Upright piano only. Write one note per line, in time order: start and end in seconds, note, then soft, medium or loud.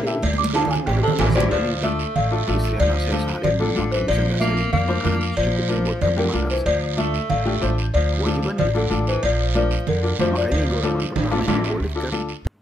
0.06 0.23 E4 medium
0.06 0.23 G4 medium
0.06 0.23 A4 medium
0.54 0.77 D4 medium
0.54 0.77 F4 medium
0.54 0.78 A4 medium
1.19 1.25 D4 medium
1.19 1.25 F4 medium
1.19 1.25 A4 medium
1.35 1.51 D4 medium
1.35 1.51 F4 medium
1.35 1.52 G4 medium
1.83 2.00 D4 medium
1.83 2.01 F4 medium
1.83 2.01 A4 medium
2.31 2.37 D4 medium
2.31 2.37 F4 medium
2.31 2.38 A4 medium
2.47 2.70 D4 medium
2.47 2.70 F4 medium
2.47 2.71 A4 medium
3.12 3.29 D4 medium
3.12 3.29 F4 medium
3.12 3.29 A4 medium
3.59 3.66 D4 medium
3.59 3.66 F4 medium
3.59 3.66 A4 medium
3.76 3.99 D4 medium
3.76 3.99 F4 medium
3.76 3.99 A4 medium
4.40 4.57 D4 medium
4.40 4.57 F4 medium
4.40 4.58 A#4 medium
4.87 4.94 D4 medium
4.87 4.94 F4 medium
4.87 4.94 C5 medium
5.04 5.27 D4 medium
5.04 5.27 F4 medium
5.04 5.28 A#4 medium
5.68 5.86 D4 medium
5.68 5.86 F4 medium
5.68 5.86 A#4 medium
6.16 6.23 D4 medium
6.16 6.23 F4 medium
6.16 6.23 G4 medium
6.33 6.56 D4 medium
6.33 6.56 F4 medium
6.33 6.57 A#4 medium
6.97 7.14 D4 medium
6.97 7.15 F4 medium
6.97 7.15 A4 medium
7.45 7.51 D4 medium
7.45 7.51 F4 medium
7.45 7.52 G4 medium
7.61 7.84 D4 medium
7.61 7.84 F4 medium
7.61 7.85 C5 medium
8.26 8.43 D4 medium
8.26 8.43 F4 medium
8.26 8.44 A4 medium
8.74 8.80 D4 medium
8.74 8.80 F4 medium
8.74 8.81 A4 medium
8.90 9.13 D4 medium
8.90 9.13 F4 medium
8.90 9.13 A4 medium
9.54 9.72 D4 medium
9.54 9.72 F4 medium
9.54 9.72 A#4 medium
10.03 10.09 D4 medium
10.03 10.09 F4 medium
10.03 10.09 A#4 medium
10.19 10.42 D4 medium
10.19 10.42 F4 medium
10.19 10.42 C5 medium
10.83 11.00 D4 medium
10.83 11.00 F4 medium
10.83 11.01 A4 medium
11.31 11.37 D4 medium
11.31 11.37 F4 medium
11.31 11.37 A4 medium
11.47 11.70 D4 medium
11.47 11.71 F4 medium
11.47 11.71 A4 medium
11.95 12.01 D4 medium
11.95 12.02 F4 medium
11.95 12.02 A4 medium
12.12 12.29 D4 medium
12.12 12.29 F4 medium
12.12 12.29 A4 medium